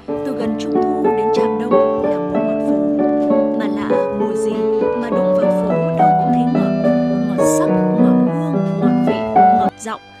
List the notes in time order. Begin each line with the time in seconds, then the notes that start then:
0.08 D3
0.40 A3
0.74 A3 F#4
1.04 D3 A4
1.36 A3 B4
1.71 A3 G4 C#5
2.04 D3 D5
2.35 A3 E5
2.67 D4
2.99 F#4 D5
3.30 A3 C#5
3.61 D4
3.90 C#3 B4
4.20 A3 A4
4.51 A3 E4
4.81 D3 B4
5.12 F#3 C#5
5.42 F#3 D4 D5
5.70 E3 E5
5.99 G3 F#5
6.27 B3
6.55 G3 E5
6.84 B3 D5
7.13 G3
7.38 D#3 C#5
7.66 F#3 B4
7.98 F#3 B3
8.27 E3
8.53 G3
8.81 G3 B3
9.07 A2 E5
9.36 G3 F#5
9.63 G3 C#4